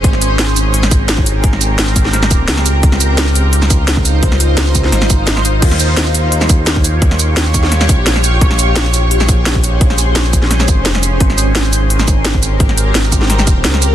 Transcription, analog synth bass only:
\new Staff \with { instrumentName = "Analog synth bass" } { \clef bass \time 4/4 \key aes \major \tempo 4 = 172 aes,,1~ | aes,,4 aes,,4. ees,,16 ees,,16 des,4 | des,1~ | des,4 des,4 aes,,8 aes,,4. |
ees,1~ | ees,4 ees,4. des,16 bes,,16 bes,,4 | bes,,1~ | bes,,4 bes,,4. aes,,16 f,,16 f,,4 |
aes,,1~ | aes,,4 aes,,4. ees,,16 ees,,16 des,4 | }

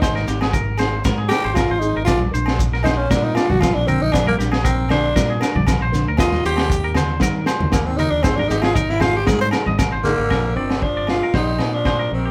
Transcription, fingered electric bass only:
\new Staff \with { instrumentName = "Fingered electric bass" } { \clef bass \time 4/4 \key bes \mixolydian \tempo 4 = 117 aes,,8 aes,,4. aes,8 r16 aes,,8 aes,,8 aes,,16 | bes,,8 bes,,4. bes,8 r16 bes,,8 bes,,8 bes,,16 | bes,,8 bes,,4. bes,8 r16 bes,,8 bes,,8 d,16 | ees,8 ees,4. ees8 r16 ees,8 ees,8 ees,16 |
aes,,8 aes,,4. aes,8 r16 aes,,8 aes,,8 aes,,16 | bes,,8 g,,8 r16 g,,8 r16 bes,,8 bes,4 bes,,8 | }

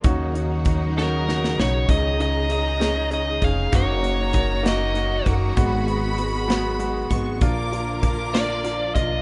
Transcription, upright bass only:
\new Staff \with { instrumentName = "Upright bass" } { \clef bass \time 6/8 \key ees \minor \tempo 4. = 65 ees,2~ ees,8 ces,8 | des,2~ des,8 f,,8 | ges,,2~ ges,,8 ges,,8 | aes,,2~ aes,,8 aes,,8 |
bes,,2~ bes,,8 ces,8 | }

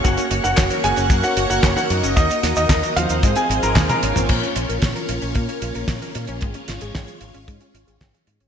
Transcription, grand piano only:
\new Staff \with { instrumentName = "Grand piano" } { \time 4/4 \key bes \minor \tempo 4 = 113 <ges' ges''>8 r16 <ges' ges''>8 r16 <aes' aes''>8 r16 <ges' ges''>16 r16 <ges' ges''>16 r16 <ges' ges''>8 r16 | <ees' ees''>8 r16 <ees' ees''>8 r16 <f' f''>8 r16 <aes' aes''>16 r16 <bes' bes''>16 r16 <bes' bes''>8 r16 | r1 | r1 | }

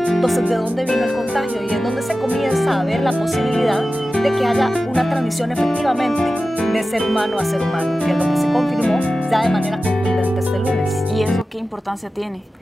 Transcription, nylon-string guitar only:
\new Staff \with { instrumentName = "Nylon-string guitar" } { \time 4/4 \key d \dorian \tempo 4 = 147 << { <a d' g'>8 <a d' g'>4. <a d' g'>4 <a d' g'>4 | <g bes cis'>4. <g bes cis'>4. <g bes cis'>8 r8 | <a c' f'>8 <a c' f'>4. <a c' f'>8 r8 <a c' f'>4 | <gis d'>4. <gis d' f'>4. <gis d' f'>8 r8 |
<c' g' b'>8 r8 <c' g' b'>4 r8 <c' g' b'>4 <f c' e'>8~ | <f c' e'>4. <fis c' e'>4. <fis c' e'>4 | \key g \major <b fis' a'>8 <b fis' a'>4. <b fis' a'>4. <fis bes c'>8 | } \\ { f2 c2 | a,2 e2 | d2 a,2 | e2 b,2 |
a2 e2 | d2 d2 | g2 d2 | } >> }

